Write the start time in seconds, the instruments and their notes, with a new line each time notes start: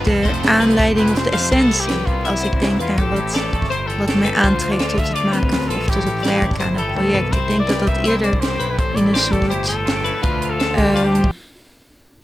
Already playing: clean electric guitar B4
0.06 picked electric bass F1, clean electric guitar F2 A4, kick, closed hi-hat
0.23 picked electric bass F1, overdriven electric guitar C3 F3 A3 C4, clean electric guitar C4 C5, kick, closed hi-hat
0.34 closed hi-hat
0.42 clean electric guitar F3 E4, snare, closed hi-hat
0.60 picked electric bass C2, overdriven electric guitar C3 F3 A3 C4, clean electric guitar B4, closed hi-hat
0.70 closed hi-hat
0.78 picked electric bass F1, clean electric guitar G4 C5, kick, closed hi-hat
0.95 clean electric guitar C3 E4, overdriven electric guitar C3 F3 A3 C4, trumpet B4, closed hi-hat
1.07 closed hi-hat
1.15 clean electric guitar C4, trumpet C5, snare, closed hi-hat
1.32 picked electric bass F2, overdriven electric guitar C3 F3 A3 C4, clean electric guitar C5 F5, closed hi-hat
1.36 snare
1.44 closed hi-hat
1.51 picked electric bass C2, clean electric guitar C3 B3 E4, trumpet A4, kick, crash
1.71 clean electric guitar E4, closed hi-hat
1.80 trumpet G4
1.88 clean electric guitar E4 B4, snare, closed hi-hat
2.06 picked electric bass C2, clean electric guitar G3, trumpet F4, kick, closed hi-hat
2.25 clean electric guitar B3 E5, trumpet E4, closed hi-hat
2.43 clean electric guitar G2 C5, closed hi-hat
2.53 picked electric bass C2, kick
2.62 clean electric guitar B3, snare, closed hi-hat
2.79 picked electric bass E2, clean electric guitar E4 B4, trumpet F4, closed hi-hat
2.96 picked electric bass A1, clean electric guitar A2 C4 A4, trumpet G4, kick, closed hi-hat
3.15 picked electric bass A1, clean electric guitar E4, closed hi-hat
3.34 clean electric guitar G4 D5, trumpet A4, snare, closed hi-hat
3.52 picked electric bass A1, clean electric guitar A3, kick, closed hi-hat
3.62 picked electric bass G1, kick, snare
3.70 clean electric guitar E4 C5, trumpet C5, closed hi-hat
3.87 clean electric guitar E3 G5, trumpet A4, closed hi-hat
4.07 clean electric guitar G4, trumpet A4, snare, closed hi-hat
4.25 clean electric guitar E4 B4, closed hi-hat
4.42 picked electric bass D2, clean electric guitar D3 D4 F4, trumpet C5, kick, closed hi-hat
4.61 clean electric guitar F4, closed hi-hat
4.72 trumpet D5
4.79 clean electric guitar F4 A4, snare, closed hi-hat
4.97 picked electric bass D2, clean electric guitar F3, trumpet E5, kick, closed hi-hat
5.14 clean electric guitar F4 D5, trumpet D5, closed hi-hat
5.33 clean electric guitar A2 C4, trumpet B4, closed hi-hat
5.43 picked electric bass D2, kick
5.52 clean electric guitar F4, snare, closed hi-hat
5.68 picked electric bass A#1, clean electric guitar F4 B4, trumpet A4, closed hi-hat
5.88 picked electric bass A1, clean electric guitar A2 A3 C4 E4 A4, trumpet G4, kick, closed hi-hat
6.05 picked electric bass A1, clean electric guitar E4, closed hi-hat
6.23 clean electric guitar E4 D5, snare, closed hi-hat
6.42 picked electric bass A1, clean electric guitar A3, kick, closed hi-hat
6.51 picked electric bass G1, kick, snare
6.60 clean electric guitar E4 C5, closed hi-hat
6.77 clean electric guitar E3 G5, trumpet A4, closed hi-hat
6.94 picked electric bass D2, clean electric guitar A2, trumpet A4, high tom
7.14 picked electric bass C2, clean electric guitar B2 B4, floor tom
7.32 picked electric bass C2, clean electric guitar C3 C4 E4, trumpet C5, kick, closed hi-hat
7.50 clean electric guitar E4, closed hi-hat
7.60 trumpet D5
7.68 clean electric guitar G4 B4, snare, closed hi-hat
7.87 picked electric bass C2, clean electric guitar G3, trumpet E5, kick, closed hi-hat
8.04 clean electric guitar E4 E5, trumpet C5, closed hi-hat
8.23 clean electric guitar G2 C5, trumpet D5, closed hi-hat
8.33 picked electric bass C2, kick
8.40 clean electric guitar G4, trumpet C5, snare, closed hi-hat
8.60 picked electric bass B1, clean electric guitar E4 B4, closed hi-hat
8.71 trumpet B4
8.77 picked electric bass A1, clean electric guitar A2 C4 A4, trumpet C5, kick, closed hi-hat
8.96 picked electric bass A1, clean electric guitar E4, trumpet D5, closed hi-hat
9.14 clean electric guitar G4 D5, trumpet C5, snare, closed hi-hat
9.31 picked electric bass A1, clean electric guitar A3, trumpet A4, kick, closed hi-hat
9.42 picked electric bass G1, kick, snare
9.49 clean electric guitar E4 C5, trumpet G4, closed hi-hat
9.67 clean electric guitar E3 G5, trumpet A4, closed hi-hat
9.85 clean electric guitar F4, snare, closed hi-hat
9.93 clean electric guitar G4
10.03 clean electric guitar E4 B4, closed hi-hat
10.21 picked electric bass D2, clean electric guitar D3 F3 D4 F4, trumpet B4, kick, closed hi-hat
10.42 clean electric guitar F4, closed hi-hat
10.50 trumpet A4
10.60 clean electric guitar F4 A4, snare, closed hi-hat
10.76 picked electric bass D2, clean electric guitar F3, trumpet G4, kick, closed hi-hat
10.93 clean electric guitar D4 D5, trumpet F4, closed hi-hat
11.03 trumpet G4
11.14 clean electric guitar A2 C5, closed hi-hat
11.24 picked electric bass D2, kick